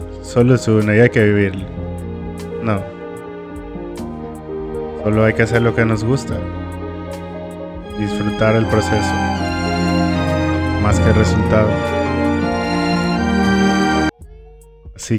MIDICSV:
0, 0, Header, 1, 12, 480
1, 0, Start_track
1, 0, Key_signature, -4, "minor"
1, 0, Tempo, 750000
1, 1135, Time_signature, 3, 2, 24, 8
1, 3041, Tempo, 773196
1, 5921, Tempo, 755668
1, 8908, End_track
2, 0, Start_track
2, 0, Title_t, "Violin section"
2, 0, Program_c, 0, 48
2, 0, Note_on_c, 0, 72, 50
2, 1113, Note_off_c, 0, 72, 0
2, 1146, Note_on_c, 0, 70, 49
2, 3973, Note_off_c, 0, 70, 0
2, 3998, Note_on_c, 0, 73, 58
2, 4945, Note_off_c, 0, 73, 0
2, 4963, Note_on_c, 0, 92, 73
2, 5421, Note_off_c, 0, 92, 0
2, 5444, Note_on_c, 0, 91, 95
2, 5917, Note_on_c, 0, 89, 91
2, 5921, Note_off_c, 0, 91, 0
2, 6397, Note_on_c, 0, 87, 81
2, 6402, Note_off_c, 0, 89, 0
2, 6640, Note_off_c, 0, 87, 0
2, 6645, Note_on_c, 0, 84, 81
2, 6882, Note_on_c, 0, 86, 92
2, 6884, Note_off_c, 0, 84, 0
2, 7123, Note_off_c, 0, 86, 0
2, 7123, Note_on_c, 0, 82, 77
2, 7364, Note_off_c, 0, 82, 0
2, 7369, Note_on_c, 0, 86, 80
2, 7603, Note_off_c, 0, 86, 0
2, 7611, Note_on_c, 0, 84, 76
2, 7728, Note_off_c, 0, 84, 0
2, 7739, Note_on_c, 0, 86, 73
2, 7852, Note_off_c, 0, 86, 0
2, 7853, Note_on_c, 0, 89, 92
2, 8328, Note_on_c, 0, 91, 112
2, 8331, Note_off_c, 0, 89, 0
2, 8908, Note_off_c, 0, 91, 0
2, 8908, End_track
3, 0, Start_track
3, 0, Title_t, "Flute"
3, 0, Program_c, 1, 73
3, 5447, Note_on_c, 1, 80, 61
3, 5898, Note_off_c, 1, 80, 0
3, 5923, Note_on_c, 1, 80, 58
3, 6394, Note_off_c, 1, 80, 0
3, 6397, Note_on_c, 1, 80, 52
3, 6870, Note_off_c, 1, 80, 0
3, 6878, Note_on_c, 1, 80, 61
3, 7352, Note_off_c, 1, 80, 0
3, 7362, Note_on_c, 1, 80, 59
3, 7835, Note_off_c, 1, 80, 0
3, 7842, Note_on_c, 1, 80, 56
3, 8326, Note_on_c, 1, 79, 78
3, 8336, Note_off_c, 1, 80, 0
3, 8908, Note_off_c, 1, 79, 0
3, 8908, End_track
4, 0, Start_track
4, 0, Title_t, "Violin section"
4, 0, Program_c, 2, 48
4, 0, Note_on_c, 2, 68, 43
4, 2538, Note_off_c, 2, 68, 0
4, 2564, Note_on_c, 2, 67, 64
4, 3967, Note_off_c, 2, 67, 0
4, 3985, Note_on_c, 2, 68, 50
4, 4938, Note_off_c, 2, 68, 0
4, 4965, Note_on_c, 2, 80, 59
4, 5422, Note_off_c, 2, 80, 0
4, 5438, Note_on_c, 2, 79, 76
4, 5913, Note_on_c, 2, 77, 74
4, 5919, Note_off_c, 2, 79, 0
4, 6390, Note_off_c, 2, 77, 0
4, 6396, Note_on_c, 2, 75, 65
4, 6639, Note_off_c, 2, 75, 0
4, 6639, Note_on_c, 2, 72, 70
4, 6880, Note_on_c, 2, 74, 70
4, 6881, Note_off_c, 2, 72, 0
4, 7113, Note_on_c, 2, 70, 67
4, 7117, Note_off_c, 2, 74, 0
4, 7350, Note_on_c, 2, 74, 78
4, 7359, Note_off_c, 2, 70, 0
4, 7593, Note_on_c, 2, 72, 70
4, 7598, Note_off_c, 2, 74, 0
4, 7712, Note_on_c, 2, 74, 59
4, 7720, Note_off_c, 2, 72, 0
4, 7836, Note_on_c, 2, 77, 74
4, 7839, Note_off_c, 2, 74, 0
4, 8316, Note_on_c, 2, 79, 90
4, 8323, Note_off_c, 2, 77, 0
4, 8908, Note_off_c, 2, 79, 0
4, 8908, End_track
5, 0, Start_track
5, 0, Title_t, "Oboe"
5, 0, Program_c, 3, 68
5, 5446, Note_on_c, 3, 72, 58
5, 5898, Note_off_c, 3, 72, 0
5, 5917, Note_on_c, 3, 72, 61
5, 6392, Note_off_c, 3, 72, 0
5, 6401, Note_on_c, 3, 72, 65
5, 6872, Note_off_c, 3, 72, 0
5, 6876, Note_on_c, 3, 70, 58
5, 7350, Note_off_c, 3, 70, 0
5, 7362, Note_on_c, 3, 70, 67
5, 7836, Note_off_c, 3, 70, 0
5, 7840, Note_on_c, 3, 70, 70
5, 8315, Note_off_c, 3, 70, 0
5, 8321, Note_on_c, 3, 70, 69
5, 8908, Note_off_c, 3, 70, 0
5, 8908, End_track
6, 0, Start_track
6, 0, Title_t, "Clarinet"
6, 0, Program_c, 4, 71
6, 5447, Note_on_c, 4, 63, 61
6, 5899, Note_off_c, 4, 63, 0
6, 5924, Note_on_c, 4, 63, 59
6, 6396, Note_off_c, 4, 63, 0
6, 6404, Note_on_c, 4, 63, 59
6, 6883, Note_on_c, 4, 62, 67
6, 6892, Note_off_c, 4, 63, 0
6, 7353, Note_off_c, 4, 62, 0
6, 7357, Note_on_c, 4, 62, 57
6, 7833, Note_off_c, 4, 62, 0
6, 7846, Note_on_c, 4, 62, 66
6, 8322, Note_on_c, 4, 63, 73
6, 8331, Note_off_c, 4, 62, 0
6, 8908, Note_off_c, 4, 63, 0
6, 8908, End_track
7, 0, Start_track
7, 0, Title_t, "French horn section"
7, 0, Program_c, 5, 60
7, 5445, Note_on_c, 5, 60, 67
7, 5447, Note_on_c, 5, 63, 73
7, 6857, Note_off_c, 5, 60, 0
7, 6858, Note_off_c, 5, 63, 0
7, 6878, Note_on_c, 5, 62, 71
7, 6879, Note_on_c, 5, 58, 68
7, 8299, Note_off_c, 5, 62, 0
7, 8325, Note_on_c, 5, 63, 83
7, 8908, Note_off_c, 5, 58, 0
7, 8908, Note_off_c, 5, 63, 0
7, 8908, End_track
8, 0, Start_track
8, 0, Title_t, "Viola section"
8, 0, Program_c, 6, 48
8, 0, Note_on_c, 6, 63, 39
8, 1110, Note_off_c, 6, 63, 0
8, 1135, Note_on_c, 6, 62, 44
8, 2540, Note_off_c, 6, 62, 0
8, 2561, Note_on_c, 6, 63, 63
8, 4939, Note_off_c, 6, 63, 0
8, 4962, Note_on_c, 6, 68, 58
8, 5421, Note_off_c, 6, 68, 0
8, 5448, Note_on_c, 6, 55, 75
8, 5921, Note_on_c, 6, 65, 70
8, 5923, Note_off_c, 6, 55, 0
8, 6404, Note_off_c, 6, 65, 0
8, 6411, Note_on_c, 6, 63, 67
8, 6642, Note_on_c, 6, 60, 64
8, 6647, Note_off_c, 6, 63, 0
8, 6883, Note_off_c, 6, 60, 0
8, 6885, Note_on_c, 6, 62, 68
8, 7120, Note_off_c, 6, 62, 0
8, 7129, Note_on_c, 6, 58, 67
8, 7367, Note_off_c, 6, 58, 0
8, 7369, Note_on_c, 6, 62, 65
8, 7607, Note_off_c, 6, 62, 0
8, 7611, Note_on_c, 6, 60, 62
8, 7724, Note_on_c, 6, 62, 63
8, 7729, Note_off_c, 6, 60, 0
8, 7842, Note_on_c, 6, 65, 80
8, 7845, Note_off_c, 6, 62, 0
8, 8325, Note_on_c, 6, 67, 86
8, 8326, Note_off_c, 6, 65, 0
8, 8908, Note_off_c, 6, 67, 0
8, 8908, End_track
9, 0, Start_track
9, 0, Title_t, "Grand piano"
9, 0, Program_c, 7, 0
9, 0, Control_c, 7, 64, 127
9, 0, Note_on_c, 7, 41, 32
9, 0, Note_on_c, 7, 60, 27
9, 0, Note_on_c, 7, 68, 28
9, 99, Note_off_c, 7, 60, 0
9, 164, Note_on_c, 7, 72, 34
9, 259, Note_off_c, 7, 68, 0
9, 326, Note_on_c, 7, 75, 32
9, 423, Note_off_c, 7, 72, 0
9, 487, Note_on_c, 7, 72, 29
9, 586, Note_off_c, 7, 75, 0
9, 647, Note_on_c, 7, 68, 33
9, 747, Note_off_c, 7, 72, 0
9, 807, Note_on_c, 7, 63, 34
9, 908, Note_off_c, 7, 68, 0
9, 973, Note_on_c, 7, 48, 27
9, 1068, Note_off_c, 7, 63, 0
9, 1109, Note_off_c, 7, 41, 0
9, 1131, Note_on_c, 7, 41, 38
9, 1135, Note_off_c, 7, 48, 0
9, 1148, Control_c, 7, 64, 0
9, 1244, Control_c, 7, 64, 127
9, 1292, Note_on_c, 7, 58, 27
9, 1450, Note_on_c, 7, 68, 31
9, 1551, Note_off_c, 7, 58, 0
9, 1607, Note_on_c, 7, 70, 41
9, 1708, Note_off_c, 7, 68, 0
9, 1768, Note_on_c, 7, 74, 38
9, 1865, Note_off_c, 7, 70, 0
9, 1921, Note_on_c, 7, 70, 38
9, 2025, Note_off_c, 7, 74, 0
9, 2084, Note_on_c, 7, 68, 37
9, 2180, Note_off_c, 7, 70, 0
9, 2239, Note_on_c, 7, 62, 41
9, 2341, Note_off_c, 7, 68, 0
9, 2399, Note_on_c, 7, 53, 38
9, 2497, Note_off_c, 7, 62, 0
9, 2538, Note_off_c, 7, 41, 0
9, 2551, Note_on_c, 7, 39, 49
9, 2561, Note_off_c, 7, 53, 0
9, 2578, Control_c, 7, 64, 0
9, 2688, Control_c, 7, 64, 127
9, 2711, Note_on_c, 7, 58, 35
9, 2872, Note_on_c, 7, 67, 42
9, 2971, Note_off_c, 7, 58, 0
9, 3034, Note_on_c, 7, 70, 48
9, 3131, Note_off_c, 7, 67, 0
9, 3190, Note_on_c, 7, 75, 49
9, 3289, Note_off_c, 7, 70, 0
9, 3347, Note_on_c, 7, 70, 41
9, 3447, Note_off_c, 7, 75, 0
9, 3508, Note_on_c, 7, 67, 38
9, 3605, Note_off_c, 7, 70, 0
9, 3671, Note_on_c, 7, 63, 38
9, 3765, Note_off_c, 7, 67, 0
9, 3827, Note_on_c, 7, 46, 33
9, 3927, Note_off_c, 7, 63, 0
9, 3961, Note_off_c, 7, 39, 0
9, 3990, Note_off_c, 7, 46, 0
9, 3993, Note_on_c, 7, 41, 39
9, 4006, Control_c, 7, 64, 0
9, 4120, Control_c, 7, 64, 127
9, 4157, Note_on_c, 7, 61, 26
9, 4323, Note_on_c, 7, 68, 31
9, 4418, Note_off_c, 7, 61, 0
9, 4486, Note_on_c, 7, 73, 36
9, 4583, Note_off_c, 7, 68, 0
9, 4644, Note_on_c, 7, 75, 34
9, 4744, Note_off_c, 7, 73, 0
9, 4807, Note_on_c, 7, 73, 31
9, 4902, Note_off_c, 7, 75, 0
9, 4965, Note_on_c, 7, 68, 30
9, 5063, Note_off_c, 7, 73, 0
9, 5127, Note_on_c, 7, 63, 32
9, 5223, Note_off_c, 7, 68, 0
9, 5294, Note_on_c, 7, 53, 27
9, 5384, Note_off_c, 7, 63, 0
9, 5423, Note_off_c, 7, 41, 0
9, 5448, Note_on_c, 7, 41, 56
9, 5451, Note_off_c, 7, 53, 0
9, 5459, Control_c, 7, 64, 0
9, 5545, Control_c, 7, 64, 127
9, 5608, Note_on_c, 7, 48, 38
9, 5770, Note_on_c, 7, 60, 39
9, 5861, Note_off_c, 7, 48, 0
9, 5929, Note_on_c, 7, 63, 55
9, 6024, Note_off_c, 7, 60, 0
9, 6091, Note_on_c, 7, 68, 48
9, 6184, Note_off_c, 7, 63, 0
9, 6250, Note_on_c, 7, 60, 42
9, 6344, Note_off_c, 7, 68, 0
9, 6406, Note_on_c, 7, 48, 42
9, 6503, Note_off_c, 7, 60, 0
9, 6565, Note_on_c, 7, 60, 48
9, 6661, Note_off_c, 7, 48, 0
9, 6725, Note_on_c, 7, 48, 42
9, 6820, Note_off_c, 7, 60, 0
9, 6859, Note_off_c, 7, 41, 0
9, 6884, Note_off_c, 7, 48, 0
9, 6884, Note_on_c, 7, 41, 57
9, 6895, Control_c, 7, 64, 0
9, 7013, Control_c, 7, 64, 127
9, 7036, Note_on_c, 7, 53, 42
9, 7207, Note_on_c, 7, 58, 45
9, 7296, Note_off_c, 7, 53, 0
9, 7360, Note_on_c, 7, 62, 54
9, 7462, Note_off_c, 7, 58, 0
9, 7520, Note_on_c, 7, 68, 50
9, 7619, Note_off_c, 7, 62, 0
9, 7687, Note_on_c, 7, 58, 48
9, 7780, Note_off_c, 7, 68, 0
9, 7849, Note_on_c, 7, 53, 49
9, 7943, Note_off_c, 7, 58, 0
9, 8004, Note_on_c, 7, 58, 51
9, 8104, Note_off_c, 7, 53, 0
9, 8169, Note_on_c, 7, 53, 46
9, 8262, Note_off_c, 7, 58, 0
9, 8302, Note_off_c, 7, 41, 0
9, 8328, Note_on_c, 7, 39, 61
9, 8329, Note_off_c, 7, 53, 0
9, 8339, Control_c, 7, 64, 0
9, 8440, Control_c, 7, 64, 127
9, 8498, Note_on_c, 7, 46, 47
9, 8652, Note_on_c, 7, 58, 53
9, 8748, Note_off_c, 7, 46, 0
9, 8811, Note_on_c, 7, 63, 55
9, 8903, Note_off_c, 7, 58, 0
9, 8908, Note_off_c, 7, 39, 0
9, 8908, Note_off_c, 7, 63, 0
9, 8908, End_track
10, 0, Start_track
10, 0, Title_t, "Cello section"
10, 0, Program_c, 8, 48
10, 0, Note_on_c, 8, 41, 37
10, 2539, Note_off_c, 8, 41, 0
10, 2564, Note_on_c, 8, 39, 57
10, 3967, Note_off_c, 8, 39, 0
10, 3986, Note_on_c, 8, 41, 47
10, 4944, Note_off_c, 8, 41, 0
10, 4963, Note_on_c, 8, 56, 60
10, 5421, Note_off_c, 8, 56, 0
10, 5447, Note_on_c, 8, 55, 70
10, 5919, Note_on_c, 8, 53, 78
10, 5923, Note_off_c, 8, 55, 0
10, 6403, Note_off_c, 8, 53, 0
10, 6406, Note_on_c, 8, 51, 71
10, 6640, Note_on_c, 8, 48, 62
10, 6644, Note_off_c, 8, 51, 0
10, 6882, Note_off_c, 8, 48, 0
10, 6883, Note_on_c, 8, 50, 67
10, 7120, Note_on_c, 8, 46, 72
10, 7123, Note_off_c, 8, 50, 0
10, 7357, Note_off_c, 8, 46, 0
10, 7359, Note_on_c, 8, 50, 76
10, 7598, Note_off_c, 8, 50, 0
10, 7601, Note_on_c, 8, 48, 68
10, 7724, Note_off_c, 8, 48, 0
10, 7724, Note_on_c, 8, 50, 62
10, 7841, Note_on_c, 8, 53, 81
10, 7845, Note_off_c, 8, 50, 0
10, 8325, Note_off_c, 8, 53, 0
10, 8326, Note_on_c, 8, 55, 88
10, 8908, Note_off_c, 8, 55, 0
10, 8908, End_track
11, 0, Start_track
11, 0, Title_t, "Timpani"
11, 0, Program_c, 10, 47
11, 6885, Note_on_c, 10, 41, 81
11, 7580, Note_off_c, 10, 41, 0
11, 8908, End_track
12, 0, Start_track
12, 0, Title_t, "Double bass section"
12, 0, Program_c, 11, 48
12, 5449, Note_on_c, 11, 41, 60
12, 8303, Note_off_c, 11, 41, 0
12, 8326, Note_on_c, 11, 39, 72
12, 8908, Note_off_c, 11, 39, 0
12, 8908, End_track
0, 0, End_of_file